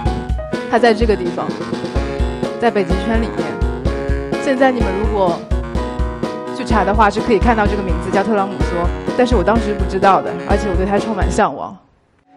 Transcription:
<<
  \new Staff \with { instrumentName = "Grand piano" } { \time 4/4 \key des \mixolydian \tempo 4 = 126 << { \tuplet 3/2 { ges''4 ees''8 ces''4 ees''8 } r2 | r1 | r2 r8 <aes' f''>8 ees''8 <f' des''>8~ | <f' des''>8 r2. r8 |
r1 | r1 | } \\ { <ges ces' ees'>8 r4 <ges ces' ees'>2~ <ges ces' ees'>8 | <f' aes' des''>8. r16 <f' aes' des''>8. r16 <f' aes' des''>8. r16 <f' aes' bes'>8. r16 | <f' aes' des''>8. r16 <f' aes' des''>8. r16 <f' aes' bes'>8 r4. | <ees' ges' ces''>8. r16 <ees' ges' ces''>8. r16 <ees' ges' ces''>8. r16 <ees' ges' ces''>8. r16 |
<ees' ges' ces''>8. r16 <ees' ges' ces''>8. r16 <ees' ges' bes'>8. r16 <ees' ges' ces''>8. r16 | <f' aes' des''>8. r16 <f' aes' des''>8. r16 <f' aes' des''>8. r16 <f' aes' des''>8. r16 | } >> }
  \new Staff \with { instrumentName = "Baritone saxophone" } { \clef bass \time 4/4 \key des \mixolydian ces8 r8 ces'8 ges,8 r16 ces16 ces16 aes,8 bes,16 ces8 | des8 ces8. r16 des16 des16 des'8 aes,4 ces8 | des8 des8 des'8 aes,8 des'8 aes,8. r16 ces16 bes,16 | ces8 bes,8. r16 ces16 ces16 ces'8 r4 bes,8 |
ces8 bes,8. r16 ces16 ces16 ces'8 ges,8. r16 bes,16 ces16 | des8 ces8. r16 des16 des16 des'8 aes,4 ces8 | }
  \new DrumStaff \with { instrumentName = "Drums" } \drummode { \time 4/4 <hh bd sn>8 <hh bd>8 <hh sn>8 hh8 <bd sn>8 sn8 sn16 sn16 sn16 sn16 | <cymc bd sn>8 <hh bd>8 <hh sn>8 hh8 <hh bd sn>8 <hh bd>8 <hh sn>8 <hh bd>8 | <hh bd sn>8 <hh bd>8 <hh sn>8 hh8 <hh bd sn>8 <hh bd>8 <hh sn>8 <hh bd>8 | <hh bd sn>8 <hh bd>8 <hh sn>8 hh8 <hh bd sn>8 <hh bd>8 <hh sn>16 sn16 <hh bd>8 |
<hh bd sn>8 <hh bd>8 <hh sn>8 hh8 <hh bd sn>8 <hh bd>8 <hh sn>16 sn16 <hh bd>8 | <hh bd sn>8 <hh bd>8 <hh sn>8 hh8 <hh bd sn>8 <hh bd>8 <hh sn>16 sn16 <hh bd>8 | }
>>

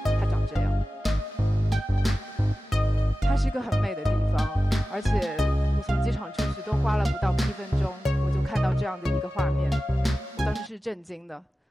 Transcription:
<<
  \new Staff \with { instrumentName = "Synth pluck" } { \time 4/4 \key f \minor \tempo 4 = 90 ees''16 r8 f''16 r8 ees''16 r8. g''16 r4 r16 | ees''16 r8 f''16 r8 ees''16 r16 ees''16 r16 g''16 r8. aes''16 r16 | ees''16 r8 f''16 r8 ees''16 r8. f''16 r4 r16 | des''16 r8 ees''16 r8 des''16 r16 des''16 r16 f''16 r8. aes''16 r16 | }
  \new Staff \with { instrumentName = "Analog synth bass" } { \clef bass \time 4/4 \key f \minor aes,,8. g,,8 r16 aes,,16 r16 aes,,8. g,,8 r16 aes,,16 r16 | aes,,8. g,,8 r16 aes,,16 r16 aes,,8. g,,8 r16 aes,,16 r16 | des,8. c,8 r16 des,16 r16 des,8. c,8 r16 des,16 r16 | des,8. c,8 r16 des,16 r16 des,8. c,8 r16 des,16 r16 | }
  \new DrumStaff \with { instrumentName = "Drums" } \drummode { \time 4/4 r4 r8 <hc sn>8 r8 sn8 <hc ss sn>4 | r4 r4 r8 sn8 <hc ss sn>8. sn16 | r4 r8 <hc sn>8 r8 sn8 <hc ss sn>4 | r4 ss4 r8 sn8 <hc ss sn>8. sn16 | }
>>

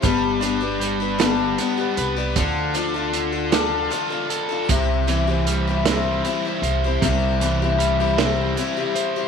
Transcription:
<<
  \new Staff \with { instrumentName = "Twelve-string acoustic guitar" } { \time 6/8 \key c \major \tempo 4. = 52 <g, d g b d' g'>8 <g b d' g'>16 <g b d' g'>8 <g b d' g'>16 <g, d g b d' g'>8 <g b d' g'>16 <g b d' g'>8 <g b d' g'>16 | <d f d' f' a'>8 <f d' f' a'>16 <d' f' a'>8 <d' f' a'>16 <d f d' f' a'>8 <f d' f' a'>16 <d' f' a'>8 <d' f' a'>16 | <c g c' e' g'>8 <g c' e' g'>16 <c' e' g'>8 <c' e' g'>16 <c g c' e' g'>8 <g c' e' g'>16 <c' e' g'>8 <c' e' g'>16 | <c g c' e' g'>8 <g c' e' g'>16 <c' e' g'>8 <c' e' g'>16 <c g c' e' g'>8 <g c' e' g'>16 <c' e' g'>8 <c' e' g'>16 | }
  \new Staff \with { instrumentName = "Overdriven electric guitar" } { \time 6/8 \key c \major g8 d'8 g8 d'8 b8 b'8 | d8 d'8 d8 d'8 f'8 a'8 | c8 e8 g8 c'8 e'8 c''8 | c8 e8 g8 c'8 e'8 c''8 | }
  \new Staff \with { instrumentName = "Upright bass" } { \clef bass \time 6/8 \key c \major g,,2 r8 c,8 | d,2 r4 | c,2 r8 c,8 | c,2 r4 | }
  \new DrumStaff \with { instrumentName = "Drums" } \drummode { \time 6/8 <hh bd>8 hh8 hh8 <hh sn>8 hh8 hh8 | <hh bd>8 hh8 hh8 <hh sn>8 hh8 hh8 | <hh bd>8 hh8 hh8 <hh sn>8 hh8 hh8 | <hh bd>8 hh8 hh8 <hh sn>8 hh8 hh8 | }
>>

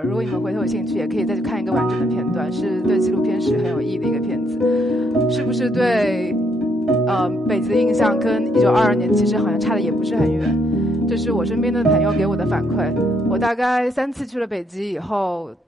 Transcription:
<<
  \new Staff \with { instrumentName = "Felt piano" } { \time 3/4 \key b \major \tempo 4 = 107 << { r2. | <fis'' ais'' dis'''>2. | r2. | r2. |
r2. | r2. | r2. | r2. | } \\ { r2. | r2 fis'4 | gis'4 ais'4 b'4 | dis''4. r4. |
dis''4. b'8 cis''4 | b'4 gis'4. r8 | ais'2. | dis''2 ais'4 | } >> }
  \new Staff \with { instrumentName = "Felt piano" } { \time 3/4 \key b \major b,8 dis'8 ais8 dis'8 ais8 dis'8 | b,8 ais8 fis8 dis'8 ais8 dis'8 | b,8 dis'8 ais8 dis'8 ais8 dis'8 | b,8 ais8 fis8 dis'8 ais8 dis'8 |
b,8 dis'8 ais8 dis'8 ais8 dis'8 | b,8 ais8 gis8 dis'8 ais8 dis'8 | dis,8 ais8 g8 ais8 g8 ais8 | dis,8 g8 ais,8 ais8 g8 ais8 | }
>>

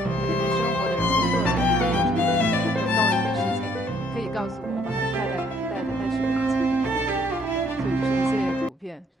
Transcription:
<<
  \new Staff \with { instrumentName = "Violin" } { \time 2/4 \key c \major \tempo 4 = 125 c''2 | c'''8 b''8 a''16 g''8 f''16 | g''8 f''8 e''16 d''8 c''16 | a''8 g''8 f''8 d''8 |
c''4 r4 | a''8 g''8 f''16 e''8 d''16 | c''2 | a''8 g''8 f''16 e''8 d''16 |
c''2 | }
  \new Staff \with { instrumentName = "Grand piano" } { \time 2/4 \key c \major c,16 g16 e'16 g'16 c'''16 e''16 g'16 c''16 | a,,16 c'16 f'16 c''16 b,,16 b16 f'16 b'16 | g,16 b16 e'16 b'16 a,16 c'16 e'16 c''16 | a,16 c'16 fis'16 c''16 g,16 b16 g'16 b'16 |
c,16 c'16 g'16 c''16 e'''16 g''16 c''16 e''16 | c,16 c'16 e''16 c''16 e'''16 e''16 e'16 c'16 | a,,16 c'16 e''16 c''16 e'''16 e''16 e'16 c'16 | b,,16 d'16 d''16 g''16 d'''16 g''16 d''16 d'16 |
c,16 e'16 c''16 g''16 c'''16 g''16 c''16 e'16 | }
  \new Staff \with { instrumentName = "Cello" } { \time 2/4 \key c \major e2 | f2 | e2 | fis4 g4 |
e4 g8 a8 | a'8 g'8 f'16 e'8 d'16 | c'2 | a'8 g'8 f'16 e'8 d'16 |
c'2 | }
>>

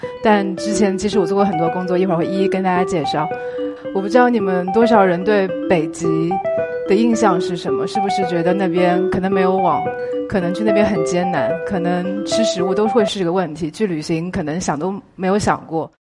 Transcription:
<<
  \new Staff \with { instrumentName = "Clean electric guitar" } { \time 3/4 \key g \major \tempo 4 = 110 b'16 r8. d''16 r8. g'16 r16 g''16 fis''16 | b'16 r8. d''16 r8. g'16 r16 g''16 fis''16 | b'16 r8. c''16 r8. g'16 r16 g''16 e''16 | b'16 r8. c''16 r8. g'16 r16 g''16 e''16 |
b'16 r8. d''16 r8. g'16 r16 g''16 fis''16 | b'16 r8. d''16 r8. g'16 r16 g''16 fis''16 | b'16 r8. c''16 r16 e''16 r16 g'16 r16 g''16 e''16 | b'16 r8. c''16 r16 e''16 r16 g'16 r16 g''16 e''16 | }
  \new Staff \with { instrumentName = "Vibraphone" } { \time 3/4 \key g \major r16 b'16 e'16 r16 e'16 fis'16 r4. | r16 b'16 e'16 r16 e'16 fis'16 r4. | r16 b'16 d'16 r16 d'16 e'16 r4. | r16 b'16 d'16 r16 d'16 e'16 r4. |
r16 b'16 e'16 r16 e'16 fis'16 r4. | r16 b'16 e'16 r16 e'16 fis'16 r4. | r16 b'16 d'16 r16 d'16 e'16 r8 c''16 r8. | r16 b'16 d'16 r16 d'16 e'16 r8 c''16 r8. | }
>>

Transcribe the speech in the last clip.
但之前其实我做过很多工作，一会儿会一一跟大家介绍。我不知道你们多少人对北极的印象是什么？是不是觉得那边可能没有网，可能去那边很艰难，可能吃食物都会是个问题，去旅行可能想都没有想过。